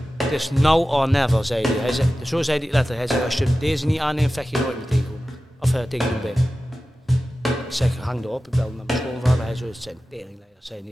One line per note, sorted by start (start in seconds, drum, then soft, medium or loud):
0.20 cajon slap medium
0.56 cajon bass soft
0.93 cajon slap soft
1.28 cajon bass soft
1.65 cajon slap medium
1.77 cajon slap soft
1.89 cajon slap soft
2.01 cajon bass soft
2.37 cajon slap soft
2.73 cajon bass soft
3.10 cajon slap medium
3.46 cajon bass soft
3.83 cajon slap soft
4.19 cajon bass soft
4.55 cajon slap medium
4.91 cajon bass soft
5.28 cajon slap soft
5.64 cajon bass soft
6.00 cajon slap medium
6.36 cajon bass soft
6.72 cajon slap soft
7.09 cajon bass soft
7.45 cajon slap medium
7.81 cajon bass soft
8.17 cajon slap soft
8.53 cajon bass soft
8.89 cajon slap medium
9.26 cajon bass medium